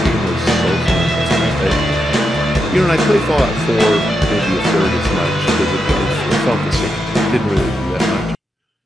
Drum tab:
CC |x-x-x-x-x-x-x-x-|x-x-x-x-x-x-x-x-|x-x-x-x-x-x-x-x-|x-x-x-x-x-x-x-x-|
HH |----------------|----------------|----------------|----------------|
SD |----o-----o-o---|----o-----o-o---|----o-------o---|----o-----o-o---|
BD |o-------o-------|o-------o-------|o-------o-------|o-------o-------|

CC |x---------------|
HH |----o---o---o---|
SD |---oo--o----o---|
BD |o-------o-------|